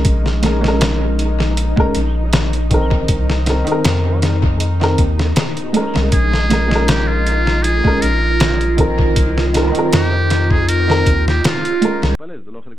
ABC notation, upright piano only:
X:1
M:4/4
L:1/16
Q:"Swing 16ths" 1/4=79
K:Bbdor
V:1 name="Upright piano"
[A,DB]2 [A,DB] [A,DB]6 [A,DB] z4 [E,CB]2- | [E,CB]2 [E,CB] [E,CB]6 [E,CB] z4 [A,DB]2- | [A,DB]2 [A,DB] [A,DB]6 [A,DB] z4 [E,CB]2- | [E,CB]2 [E,CB] [E,CB]6 [E,CB] z4 [A,DB]2 |]